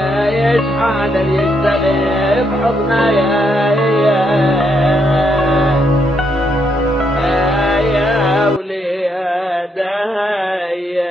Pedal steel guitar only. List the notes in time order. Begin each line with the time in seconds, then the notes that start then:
Already playing: D#5
0.58 C#5
1.39 E5
2.99 C#5
3.78 C#5
4.60 D#5
5.38 C#5
6.19 F#5
7.00 E5